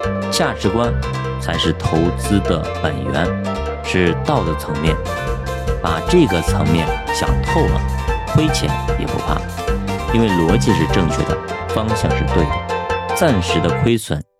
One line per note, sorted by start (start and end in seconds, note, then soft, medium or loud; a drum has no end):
0.03 0.29 G2 loud
0.03 0.14 D5 medium
0.03 cowbell medium
0.15 0.21 D5 medium
0.22 0.29 D4 medium
0.22 0.30 G4 medium
0.22 0.30 A#4 medium
0.22 0.29 D5 medium
0.30 0.52 D4 medium
0.30 0.52 G4 medium
0.30 0.37 D5 medium
0.34 0.76 D2 medium
0.34 0.52 A#4 medium
0.43 1.41 C5 medium
0.43 cowbell medium
0.63 0.84 D4 medium
0.63 0.84 G4 medium
0.63 0.84 A#4 medium
0.84 1.01 C2 loud
0.84 cowbell medium
1.02 1.54 C2 medium
1.02 1.10 E4 medium
1.02 1.10 G4 medium
1.02 1.10 C5 medium
1.02 cowbell medium
1.13 1.38 E4 medium
1.13 1.39 G4 medium
1.13 1.39 C5 medium
1.24 cowbell medium
1.53 1.64 E4 medium
1.53 1.64 G4 medium
1.53 1.65 C5 medium
1.64 1.90 F2 loud
1.64 cowbell medium
1.84 1.91 F4 medium
1.84 1.91 A4 medium
1.84 1.92 C5 medium
1.94 2.52 C2 medium
1.94 2.13 F4 medium
1.94 2.13 A4 medium
1.94 2.14 C5 medium
2.05 cowbell medium
2.24 2.49 F4 medium
2.24 2.49 A4 medium
2.24 2.50 C5 loud
2.45 2.66 E5 medium
2.45 cowbell medium
2.64 3.14 F2 medium
2.64 2.71 F4 medium
2.64 2.71 A4 medium
2.64 2.72 D5 medium
2.64 3.07 D5 medium
2.64 cowbell medium
2.75 2.99 F4 medium
2.75 3.00 A4 medium
2.75 3.00 D5 medium
2.85 cowbell medium
3.06 3.26 C5 medium
3.14 3.25 F4 medium
3.14 3.25 A4 medium
3.14 3.26 D5 medium
3.25 3.51 G2 loud
3.25 3.45 D5 medium
3.25 cowbell medium
3.44 3.51 D4 medium
3.44 3.52 G4 medium
3.44 3.52 A#4 medium
3.44 3.67 E5 medium
3.55 3.97 D2 medium
3.55 3.73 D4 medium
3.55 3.74 G4 medium
3.55 3.74 A#4 medium
3.66 4.09 F5 medium
3.66 cowbell medium
3.84 4.05 D4 medium
3.84 4.06 G4 medium
3.84 4.06 A#4 medium
4.07 4.23 C2 loud
4.07 4.16 A4 medium
4.07 cowbell medium
4.25 4.43 C2 medium
4.25 4.32 E4 medium
4.25 4.32 G4 medium
4.25 4.48 A#4 medium
4.25 4.33 C5 medium
4.35 4.60 E4 medium
4.35 4.60 G4 medium
4.35 4.61 C5 medium
4.46 4.65 D2 medium
4.46 4.68 C5 medium
4.46 cowbell medium
4.68 4.85 E2 medium
4.68 4.86 A#4 medium
4.75 4.86 E4 medium
4.75 4.86 G4 medium
4.75 4.86 C5 medium
4.86 5.12 F2 loud
4.86 5.08 C5 medium
4.86 kick loud
4.86 closed hi-hat medium
4.86 cowbell loud
5.05 5.12 F4 medium
5.05 5.13 A4 medium
5.05 5.13 C5 medium
5.05 5.49 D5 medium
5.05 cross-stick medium
5.05 closed hi-hat medium
5.16 5.75 C2 medium
5.16 5.35 F4 medium
5.16 5.35 A4 medium
5.16 5.35 D5 medium
5.16 closed hi-hat medium
5.27 kick medium
5.27 closed hi-hat medium
5.27 cowbell medium
5.46 5.71 F4 medium
5.46 5.71 A4 medium
5.46 5.72 C5 medium
5.46 5.67 C5 medium
5.46 closed hi-hat medium
5.57 closed hi-hat medium
5.67 kick loud
5.67 closed hi-hat medium
5.67 cowbell loud
5.86 6.37 F2 medium
5.86 5.93 F4 medium
5.86 5.93 A4 medium
5.86 5.93 C5 medium
5.86 6.08 E5 medium
5.86 cross-stick medium
5.86 closed hi-hat medium
5.86 cowbell medium
5.96 6.21 F4 medium
5.96 6.21 A4 medium
5.96 6.21 C5 medium
5.96 closed hi-hat medium
6.06 6.29 A5 loud
6.06 kick medium
6.06 closed hi-hat medium
6.06 cowbell medium
6.17 cross-stick medium
6.27 6.57 G5 medium
6.27 closed hi-hat medium
6.36 6.47 F4 medium
6.36 6.47 A4 medium
6.36 6.47 C5 medium
6.36 closed hi-hat medium
6.47 6.72 G2 loud
6.47 kick loud
6.47 closed hi-hat medium
6.47 cowbell loud
6.59 6.79 F5 medium
6.66 6.73 D4 medium
6.66 6.73 G4 medium
6.66 6.74 A#4 medium
6.66 cross-stick medium
6.66 closed hi-hat medium
6.77 7.18 D2 medium
6.77 6.95 D4 medium
6.77 6.96 G4 medium
6.77 6.96 A#4 medium
6.77 6.88 A5 loud
6.77 closed hi-hat medium
6.87 6.97 G5 loud
6.87 kick medium
6.87 closed hi-hat medium
6.87 cowbell medium
7.07 7.27 D4 medium
7.07 7.28 G4 medium
7.07 7.28 A#4 medium
7.07 7.47 A#5 loud
7.07 closed hi-hat medium
7.18 closed hi-hat medium
7.27 7.44 C2 loud
7.27 kick loud
7.27 closed hi-hat medium
7.27 cowbell medium
7.46 7.97 C2 loud
7.46 7.53 E4 medium
7.46 7.54 G4 medium
7.46 7.54 C5 medium
7.46 8.10 A#5 loud
7.46 cross-stick medium
7.46 closed hi-hat medium
7.46 cowbell medium
7.58 7.82 E4 medium
7.58 7.82 G4 medium
7.58 7.82 A#4 medium
7.58 closed hi-hat medium
7.68 kick medium
7.68 closed hi-hat medium
7.68 cowbell medium
7.78 cross-stick medium
7.88 closed hi-hat medium
7.98 8.08 E4 medium
7.98 8.08 G4 medium
7.98 8.09 C5 medium
7.98 closed hi-hat medium
8.07 8.33 F2 loud
8.07 8.29 A5 loud
8.07 kick loud
8.07 closed hi-hat medium
8.07 cowbell medium
8.27 8.34 F4 medium
8.27 8.34 A4 medium
8.27 8.35 C5 medium
8.27 8.49 E5 loud
8.27 cross-stick medium
8.27 closed hi-hat medium
8.38 8.95 C2 medium
8.38 8.56 F4 medium
8.38 8.56 A4 medium
8.38 8.57 D5 medium
8.38 closed hi-hat medium
8.48 8.69 G5 loud
8.48 kick medium
8.48 closed hi-hat medium
8.48 cowbell medium
8.68 8.92 F4 medium
8.68 8.92 A4 medium
8.68 8.93 C5 medium
8.68 8.89 A5 medium
8.68 closed hi-hat medium
8.78 closed hi-hat medium
8.88 9.26 F5 medium
8.88 kick loud
8.88 closed hi-hat medium
8.88 cowbell medium
9.07 9.57 F2 loud
9.07 9.14 F4 medium
9.07 9.14 A4 medium
9.07 9.15 D5 medium
9.07 cross-stick medium
9.07 closed hi-hat medium
9.07 cowbell medium
9.18 9.42 F4 medium
9.18 9.43 A4 medium
9.18 9.43 C5 medium
9.18 closed hi-hat medium
9.28 kick medium
9.28 closed hi-hat medium
9.28 cowbell medium
9.39 cross-stick medium
9.49 closed hi-hat medium
9.57 9.68 F4 medium
9.57 9.68 A4 medium
9.57 9.69 D5 loud
9.57 closed hi-hat medium
9.68 9.93 G2 loud
9.68 kick loud
9.68 closed hi-hat medium
9.68 cowbell loud
9.87 9.94 D4 medium
9.87 9.95 G4 medium
9.87 9.95 A#4 medium
9.87 9.98 F5 medium
9.87 cross-stick medium
9.87 closed hi-hat medium
9.98 10.39 D2 medium
9.98 10.17 D4 medium
9.98 10.17 G4 medium
9.98 10.17 C5 medium
9.98 closed hi-hat medium
10.08 10.30 A5 medium
10.08 kick medium
10.08 closed hi-hat medium
10.08 cowbell medium
10.19 cross-stick medium
10.28 10.48 D4 medium
10.28 10.48 G4 medium
10.28 10.49 C5 medium
10.28 10.50 A#5 loud
10.28 closed hi-hat medium
10.39 closed hi-hat medium
10.48 10.65 C2 loud
10.48 10.69 G5 loud
10.48 kick loud
10.48 closed hi-hat medium
10.48 cowbell medium
10.68 11.18 C2 medium
10.68 10.75 E4 medium
10.68 10.75 G4 medium
10.68 10.75 C5 medium
10.68 10.87 A#5 medium
10.68 cross-stick medium
10.68 closed hi-hat medium
10.68 cowbell medium
10.79 11.03 E4 medium
10.79 11.03 G4 medium
10.79 11.04 C5 medium
10.79 closed hi-hat medium
10.88 11.08 G4 medium
10.88 11.10 D5 medium
10.88 11.27 G5 medium
10.88 kick medium
10.88 closed hi-hat medium
10.88 cowbell medium
10.99 cross-stick medium
11.09 11.47 G4 medium
11.09 11.50 E5 medium
11.09 snare medium
11.18 11.28 E4 medium
11.18 11.29 G4 medium
11.18 11.29 C5 medium
11.29 11.54 F2 loud
11.29 cowbell loud
11.48 11.61 F4 medium
11.48 11.61 A4 medium
11.48 11.87 A4 medium
11.48 11.61 C5 medium
11.48 11.87 F5 medium
11.60 12.01 F2 medium
11.69 11.81 F4 medium
11.69 11.81 A4 medium
11.69 11.82 C5 medium
11.69 cowbell medium
11.88 12.13 F4 medium
11.88 12.13 A4 medium
11.88 12.14 C5 medium
11.88 12.08 C5 medium
11.88 12.11 A5 medium
11.88 cowbell medium
12.00 12.40 C2 medium
12.10 12.28 C5 medium
12.10 12.30 G5 loud
12.10 cowbell loud
12.28 12.34 F4 medium
12.28 12.35 A4 medium
12.28 12.36 D5 medium
12.28 12.49 D5 medium
12.28 12.51 A#5 medium
12.28 cowbell medium
12.38 12.57 F4 medium
12.38 12.57 A4 medium
12.38 12.57 C5 medium
12.49 12.82 F2 medium
12.49 12.68 F5 medium
12.49 12.69 C6 loud
12.69 12.93 F4 medium
12.69 12.93 A4 medium
12.69 12.88 C5 medium
12.69 12.94 C5 medium
12.69 12.88 A5 medium
12.69 cowbell medium
12.89 13.14 F2 loud
12.89 13.08 C5 medium
12.89 13.10 A5 loud
12.89 cowbell loud
13.09 13.21 F4 medium
13.09 13.22 A4 medium
13.09 13.46 A#4 medium
13.09 13.22 C5 medium
13.09 13.47 G5 loud
13.20 13.61 F2 medium
13.28 13.41 F4 medium
13.28 13.41 A4 medium
13.28 13.41 D5 medium
13.28 cowbell medium
13.48 13.73 F4 medium
13.48 13.73 A4 medium
13.48 13.58 A4 medium
13.48 13.73 C5 medium
13.48 13.59 F5 loud
13.48 cowbell medium
13.59 13.88 C2 medium
13.69 13.88 A4 medium
13.69 13.88 F5 loud
13.69 cowbell medium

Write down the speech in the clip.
价值观才是投资的本源，是道德层面。把这个层面想透了，亏钱也不怕，因为逻辑是正确的。方向是对的，暂时的亏损